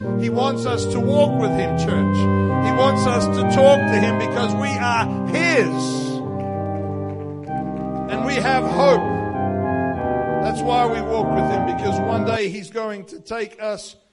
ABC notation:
X:1
M:4/4
L:1/8
Q:1/4=97
K:Cphr
V:1 name="Trumpet"
B4 G2 c2 | [K:Cm] c2 e g a c e z | c4 d3 z | g e3 a2 g a |
g2 g f g2 g f |]
V:2 name="Trumpet"
z8 | [K:Cm] G2 E2 E2 A2 | G4 G3 z | G6 F2 |
G2 G2 E2 E2 |]
V:3 name="Trombone" clef=bass
G, A, G,2 =E,2 G, G, | [K:Cm] E,2 G,2 C,3 z | G, F, E, D, D, E, D, D, | E,2 C, E, F, A,, C,2 |
=B,, B,, D,2 C, _B,, C,2 |]
V:4 name="Tuba" clef=bass
B,,2 G,, B,, C, =E,, G,,2 | [K:Cm] C, A,, G,, B,, A,, z A,, G,, | C,4 G,,3 z | C,,2 E,,2 D,, F,, G,, F,, |
D,, E,, D,, D,, E,, F,, G,, A,, |]